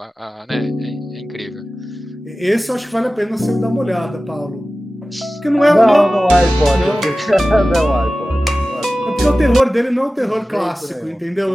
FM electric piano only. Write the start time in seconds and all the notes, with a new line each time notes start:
0.50 D3 A3 B3 C#4 F#4
3.39 B2 G3 A3 B3 D4 F4
3.49 F#4
5.21 E5
5.58 E4 F#5
5.77 F#4
5.94 G4 A5
6.13 B4
6.29 D3 A3 B3 C#4 F#4
7.37 D3 A3 B3 C#4 E4
7.57 A3 B3 C#4 D4 F#4
9.18 G3 A3 B3 D4 F#4